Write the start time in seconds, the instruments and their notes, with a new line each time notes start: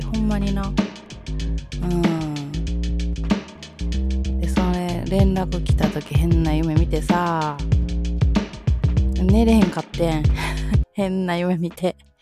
Already playing: sub bass F#1
0.01 closed hi-hat
0.14 sub bass G#1, closed hi-hat
0.31 closed hi-hat
0.47 closed hi-hat
0.63 sub bass G1, closed hi-hat
0.77 snare, closed hi-hat
0.96 closed hi-hat
1.10 closed hi-hat
1.26 sub bass G#1, closed hi-hat
1.40 sub bass A1, closed hi-hat
1.58 sub bass G1, closed hi-hat
1.72 sub bass G1, closed hi-hat
1.91 closed hi-hat
2.04 snare, closed hi-hat
2.21 closed hi-hat
2.36 closed hi-hat
2.54 sub bass A1, closed hi-hat
2.67 sub bass A#1, closed hi-hat
2.83 closed hi-hat
3.00 closed hi-hat
3.16 sub bass A1, closed hi-hat
3.30 snare, closed hi-hat
3.48 closed hi-hat
3.63 closed hi-hat
3.79 sub bass A#1, closed hi-hat
3.92 sub bass C2, closed hi-hat
4.10 closed hi-hat
4.25 sub bass C2, closed hi-hat
4.43 closed hi-hat
4.56 sub bass A#1, snare, closed hi-hat
4.74 closed hi-hat
4.88 sub bass D#1, closed hi-hat
5.06 sub bass F#1, closed hi-hat
5.19 sub bass G#1, kick, closed hi-hat
5.36 closed hi-hat
5.52 closed hi-hat
5.68 sub bass G1, kick, closed hi-hat
5.82 snare, closed hi-hat
6.01 closed hi-hat
6.15 kick, closed hi-hat
6.31 sub bass G#1, kick, closed hi-hat
6.45 sub bass A1, closed hi-hat
6.63 sub bass G1, closed hi-hat
6.76 sub bass G1, kick, closed hi-hat
6.96 closed hi-hat
7.09 snare, closed hi-hat
7.26 closed hi-hat
7.41 closed hi-hat
7.59 sub bass A1, closed hi-hat
7.72 sub bass A#1, kick, closed hi-hat
7.89 closed hi-hat
8.05 closed hi-hat
8.21 sub bass A1, kick, closed hi-hat
8.35 snare, closed hi-hat
8.53 closed hi-hat
8.67 kick, closed hi-hat
8.84 sub bass A#1, kick, closed hi-hat
8.97 sub bass C2, kick, closed hi-hat
9.16 closed hi-hat
9.29 sub bass C2, kick, closed hi-hat
9.48 closed hi-hat
9.61 snare, closed hi-hat
9.79 closed hi-hat
9.93 sub bass F#1, closed hi-hat
10.12 closed hi-hat
10.24 sub bass G#1, kick, closed hi-hat
10.41 closed hi-hat
10.57 closed hi-hat
10.74 sub bass G1, kick, closed hi-hat